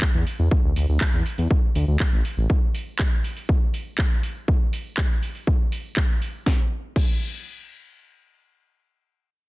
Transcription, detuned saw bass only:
0.14 E2
0.39 E2
0.64 D2
0.76 D2
0.89 D2
1.13 E2
1.38 E2
1.75 D2
1.88 D2
2.12 A1
2.37 A1

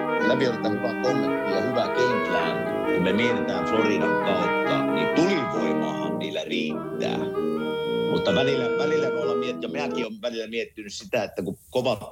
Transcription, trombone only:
Already playing: D#4
0.17 D#4
1.06 E4
1.96 E4
2.87 D#4
3.74 D#4
4.63 E4
5.54 D#4
6.69 D#4
7.14 D#4
7.60 D#4
8.05 D#4
8.52 E4
8.97 E4
9.42 E4
9.89 E4

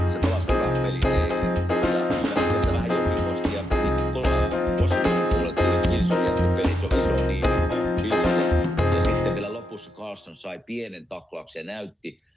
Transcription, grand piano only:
Already playing: F3 C4 D#4 G#4
0.48 F3 C4 D#4 G#4
1.03 F3 C4 D#4 G#4
1.29 F3 C4 D#4 G#4
1.69 F3 C4 D#4 G#4
1.82 F3 C4 D#4 F4
2.36 F3 C4 D#4 G#4
2.89 F3 C4 D#4 G#4
3.70 F3 C4 D#4 G#4
4.23 F3 C4 D#4 G#4
4.51 F3 C4 D#4 F4
4.91 F3 C4 D#4 G4
5.04 F3 C4 D#4 G#4
5.57 F3 C4 D#4 G#4
6.10 F3 C4 D#4 A#4
6.91 F3 C4 D#4 A#4
7.42 F3 C4 D#4 G#4
7.70 F3 C4 D#4 F4
8.10 F3 C4 D#4 G#4
8.24 F3 C4 D#4 F4
8.77 F3 C4 D#4 G#4
9.05 F3 C4 D#4 G#4

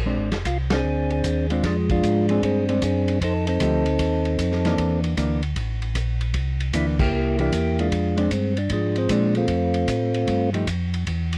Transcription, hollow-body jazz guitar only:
0.06 G#3 C4 D4
1.51 G#3 C4 D4
2.30 G#3 C4 D4
2.69 G#3 C4 D4
3.61 F3 A3 D#4 G4
4.66 E3 A#3 D4
5.17 E3 A#3 D4
6.74 E3 A#3 D4
7.39 E3 A#3 D4
8.16 G#3 C4 D4
9.10 G#3 C4 D4
10.53 F3 A3 D#4 G4

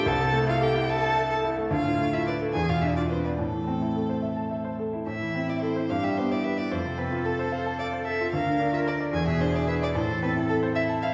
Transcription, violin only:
0.07 A5
0.49 F5
0.63 G5
0.90 A5
1.32 A5
1.72 F5
2.13 E5
2.27 D5
2.53 G#5
2.69 F5
2.82 E5
2.96 D5
3.10 C5
3.24 B4
3.38 A4
5.07 E5
5.49 D5
5.61 C5
5.90 F5
6.04 E5
6.17 C5
6.32 D5
6.44 E5
6.58 D5
6.71 C5
6.98 B4
7.25 A4
7.52 C5
7.79 D5
8.04 E5
8.32 F5
8.73 E5
8.87 D5
9.14 G#5
9.28 E5
9.40 C5
9.55 D5
9.68 E5
9.83 D5
9.95 C5
10.23 B4
10.49 A4
10.75 E5
11.02 F5

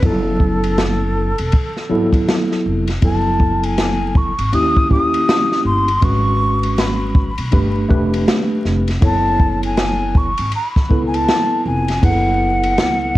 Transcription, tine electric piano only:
0.02 F#3 B3 E4 A4
1.90 F#3 B3 E4 A4
3.02 F#3 B3 E4 A4
4.52 A#3 C#4 E4 G4
4.89 A#3 C#4 E4 G4
6.01 G#3 C#4 F#4 B4
7.52 A3 D4 G4 B4
7.89 A3 D4 G4 B4
9.01 B3 E4 A4 C#5
10.89 B3 E4 A4 B4
12.02 B3 E4 G#4 B4
12.09 A4

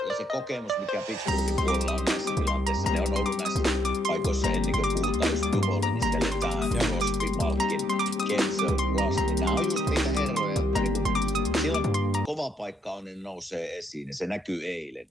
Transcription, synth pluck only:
0.10 D5
0.30 D#5
0.70 D5
0.89 C5
1.28 A#5
1.58 C6
1.68 D6
1.88 D#6
2.27 D6
2.48 C6
2.67 A#5
2.86 A#5
3.16 C6
3.26 D6
3.45 D#6
3.85 D6
4.05 C6
4.44 A#5
4.74 C6
4.84 D6
5.03 D#6
5.43 D6
5.63 C6
5.83 A#5
6.03 A#5
6.32 C6
6.42 D6
6.62 D#6
7.01 D6
7.20 C6
7.60 A#5
7.89 C6
7.99 D6
8.20 D#6
8.59 D6
8.79 C6
8.98 A#5
9.18 A#5
9.47 C6
9.57 D6
9.76 D#6
10.17 D6
10.37 C6
10.75 A#5
11.05 C6
11.15 D6
11.35 D#6
11.74 D6
11.94 C6
12.15 A#5

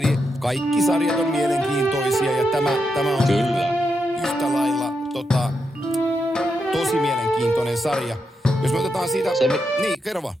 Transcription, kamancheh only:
0.57 D4
1.09 E4
1.34 F4
1.61 G4
2.13 A4
2.21 G4
2.27 A4
2.67 G4
3.19 F4
4.25 D4
5.82 E4
6.35 F4
6.62 G4
6.88 A4
7.42 A#4
8.47 A4
9.00 A#4
9.27 C5
9.52 D5

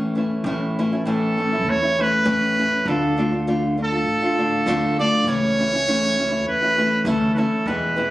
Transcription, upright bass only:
Already playing: E2
0.44 A1
1.67 E2
2.25 E2
2.85 D2
4.05 A1
4.66 D2
5.24 C#2
6.44 E2
7.05 D2
7.66 E2

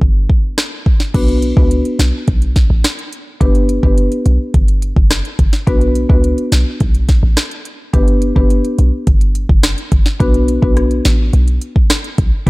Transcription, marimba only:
1.14 B3 D4 F#4 B4
1.57 B3 D4 F#4 B4
3.41 B3 D4 G4 B4
3.83 B3 D4 G4 B4
5.67 B3 D4 F#4 B4
6.09 B3 D4 F#4 B4
7.93 B3 D4 G4 B4
8.36 B3 D4 G4 B4
10.20 B3 D4 F#4 B4
10.62 B3 D4 F#4 B4

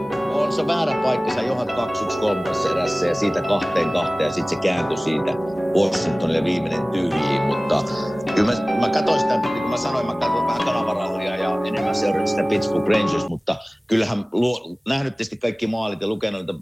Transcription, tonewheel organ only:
0.12 G3 B3 C#4 F#4
4.77 G#3 C4 D4 G4
5.15 F#3 G3 A3 C#4
9.43 F#3 C#4 D4 G#4

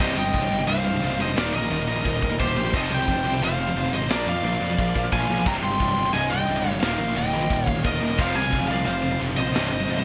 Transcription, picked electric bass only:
0.00 C1
0.16 G1
0.34 C1
0.51 G1
0.67 C1
1.02 C1
1.19 F1
1.37 D#1
1.54 A#1
1.70 D#1
1.88 A#1
2.05 D#1
2.40 D#1
2.56 A#1
2.73 F1
2.91 C2
3.08 F1
3.25 C2
3.41 F1
3.76 F1
3.93 G#1
4.10 A#1
4.26 F2
4.43 A#1
4.60 F2
4.78 A#1
5.12 A#1
5.29 B1
5.46 C1
5.62 G1
5.80 C1
5.96 G1
6.13 C1
6.48 C1
6.65 G1
6.81 D#1
6.99 A#1
7.16 D#1
7.33 A#1
7.50 D#1
7.85 D#1
8.01 D#1
8.19 F1
8.35 C2
8.53 F1
8.70 C2
8.86 F1
9.21 F1
9.37 A#1
9.55 C1
9.72 G1
9.89 C1

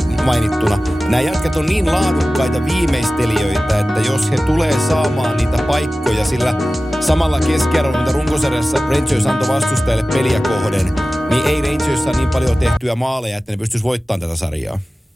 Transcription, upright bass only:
0.00 D#2
1.35 D#2
1.68 D#2
3.37 C#2
3.70 G#2
5.39 D#2
6.07 F#2
7.08 D#2
8.76 C#2
9.10 G#2
10.78 D#2
12.13 D#2
12.47 D#2

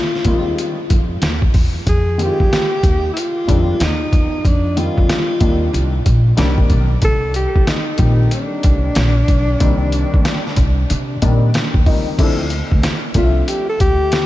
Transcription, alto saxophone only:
Already playing: F4
1.89 G#4
2.22 G4
3.14 E4
3.19 F4
3.83 D#4
4.47 D4
4.78 F4
7.05 A4
7.36 G4
7.68 D#4
8.34 D4
13.18 F4
13.49 G4
13.69 A4
13.81 G4

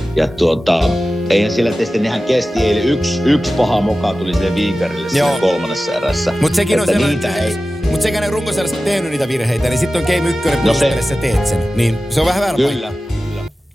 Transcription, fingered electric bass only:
Already playing: A#1
0.37 D#2
0.81 F2
2.57 F2
3.01 F2
3.45 C2
3.90 F2
4.33 F2
6.09 F2
6.52 F2
6.95 F2
7.40 F2
7.83 D#2
9.58 D#2
10.02 D#2
10.46 A#1
10.89 A#1
11.34 G#1
13.09 G#1

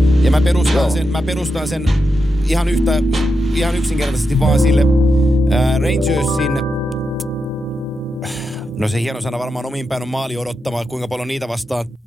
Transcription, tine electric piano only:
Already playing: E3 G3 A3 C4 D4 E4 G4 A4 B4 D5
2.72 A3 B3 E4
4.35 C3
4.42 G3
4.47 A3 C5
4.54 D4
4.60 E4
5.82 G4
5.89 B4
5.98 D5
6.07 G5
6.17 B5
6.28 D6
6.39 G6

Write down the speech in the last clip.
Ja mä perustan, Joo. sen, mä perustan sen ihan, yhtä, ihan yksinkertaisesti vaan sille ää, Rangersin, no se hieno sana varmaan omin päin on maali odottamaan, kuinka paljon niitä vastaan